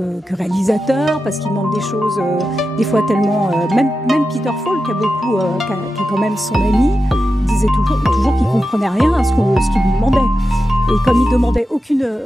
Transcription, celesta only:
0.51 A#5
0.70 G5
1.08 D6
1.45 A#5
1.64 C6
1.83 D6
2.02 C6
2.20 G5
2.58 D6
2.96 C6
3.15 G5
3.53 A#5
3.72 G5
4.09 C6
4.47 A#5
4.66 C6
4.85 D6
5.03 C6
5.23 A#5
5.60 D6
5.98 C6
6.17 A#5
6.54 A#5
6.73 G5
7.11 D6
7.49 A#5
7.68 C6
7.87 D6
8.06 C6
8.24 G5
8.62 D6
9.00 C6
9.19 G5
9.57 A#5
9.75 G5
10.13 C6
10.51 A#5
10.70 C6
10.89 D6
11.07 C6
11.26 A#5

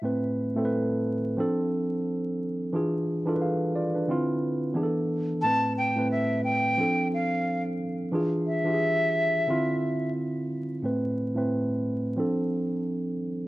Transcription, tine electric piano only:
0.02 A2 A3 C4 B4
0.55 A2 A3 C4 A4
0.65 B4
1.37 F3 C4 D4 A4
2.73 E3 D4 F4 G#4
3.26 E3 D4 F4 A4
3.35 B4
3.42 G#4 F5
3.75 F4 D5
3.95 D4 B4
4.08 D3 C4 E4 F4
4.74 E3 B3 D4 G#4
4.83 A4
5.43 A2 A3 C4 B4
5.95 A2 A3 C4 B4
6.77 F3 C4 D4 A4
8.12 E3 D4 F4 G#4
8.64 E3 D4 F4 G4
8.74 G#4
9.47 D3 C4 E4 F4
10.82 A2 A3 C4 B4
11.35 A2 A3 C4 B4
12.17 F3 C4 D4 A4

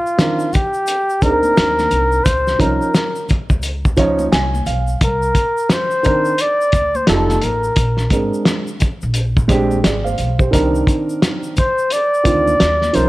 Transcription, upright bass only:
1.22 D2
1.58 D#2
1.92 C2
2.26 C#2
2.60 C2
3.50 C#2
4.33 C2
4.68 B1
5.02 C2
6.73 D2
7.09 F1
7.43 A1
7.77 A#1
8.11 G#1
9.03 A#1
9.85 G#1
10.19 B1
10.54 C2
12.26 D2
12.61 D#2
12.95 C2

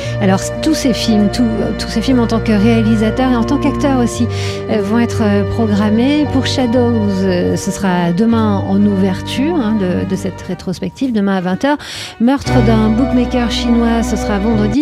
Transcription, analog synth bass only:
0.05 A#2
0.56 A#3
1.08 A#3
1.60 A#3
2.11 A#2
2.63 A#2
3.15 A#2
3.66 A#3
4.18 G2
4.69 G3
5.21 G3
5.72 G3
6.24 G2
6.76 G2
7.28 G2
7.80 G3
8.33 G2
8.84 G3
9.37 G3
9.89 G3
12.46 B2
12.98 B3
13.50 B3
14.02 B3
14.53 B2

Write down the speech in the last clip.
Alors tous ces films, tous ces films en tant que réalisateur et en tant qu'acteur aussi, vont être programmés. Pour Shadows, ce sera demain en ouverture hein, de, cette rétrospective, demain à 20h. Meurtre d'un bookmaker chinois, ce sera vendredi.